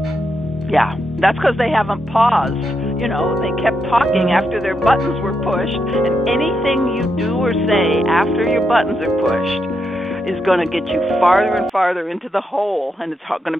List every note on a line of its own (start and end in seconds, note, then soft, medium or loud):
0.00 2.39 D#2 soft
0.00 1.55 D#5 soft
0.15 0.58 G3 soft
0.42 0.86 A#2 soft
0.70 1.15 G3 soft
0.98 1.44 A#3 soft
1.28 1.73 A#2 soft
1.55 2.02 G3 soft
1.84 2.31 C#4 soft
2.14 2.42 G3 soft
2.42 4.78 C#2 soft
2.63 2.94 C#4 soft
2.82 3.13 G#3 soft
3.01 3.33 C#4 soft
3.19 3.54 C4 soft
3.19 4.01 F#4 soft
3.19 4.04 A#4 soft
3.40 3.75 F4 soft
3.60 3.96 C4 soft
3.83 4.17 C#4 soft
4.04 4.37 F4 soft
4.04 4.77 C5 soft
4.04 4.81 D#5 medium
4.26 4.56 C4 soft
4.45 4.74 F4 soft
4.65 4.82 C#4 soft
4.82 6.94 C#2 soft
4.82 5.87 A#4 soft
4.82 5.91 C#5 medium
5.01 5.29 C#4 soft
5.21 5.48 G#3 soft
5.40 5.67 C#4 soft
5.56 5.84 A#3 soft
5.74 6.03 F#4 soft
5.93 6.21 A#3 soft
5.93 6.26 G#4 soft
5.93 6.28 C5 medium
6.11 6.39 C#4 soft
6.27 6.62 F#4 soft
6.27 6.98 A#4 medium
6.46 6.74 A#3 soft
6.64 6.91 F#4 soft
6.82 6.99 C#4 soft
6.99 9.20 F2 soft
7.17 7.44 D#4 soft
7.35 7.63 G#3 soft
7.54 7.82 D#4 soft
7.71 8.00 C4 soft
7.71 7.90 F4 soft
7.71 8.45 G#4 medium
7.91 8.19 F4 soft
8.10 8.38 C4 soft
8.28 8.57 D#4 soft
8.46 8.76 F4 soft
8.46 9.00 C5 soft
8.46 9.04 D#5 medium
8.66 8.96 C4 soft
8.86 9.16 F4 soft
9.05 9.24 D#4 soft
9.05 9.23 G#4 soft
9.05 9.24 C5 medium
9.26 11.69 F#2 soft
9.26 10.86 A#4 soft
9.26 10.90 C#5 medium
9.49 9.79 C#4 soft
9.70 10.00 A#3 soft
9.92 10.22 C#4 soft
10.11 10.42 A#3 soft
10.32 10.63 F4 soft
10.51 10.82 A#3 soft
10.71 11.03 C#4 soft
10.89 11.23 F4 soft
10.89 11.09 C5 soft
10.89 11.10 D#5 medium
11.10 11.43 A#3 soft
11.10 11.29 C#5 soft
11.10 11.31 F5 soft
11.31 11.65 F4 soft
11.31 11.51 D#5 soft
11.31 11.51 F#5 medium
11.52 11.70 C#4 soft
11.52 11.70 C#5 soft
11.52 11.70 F5 soft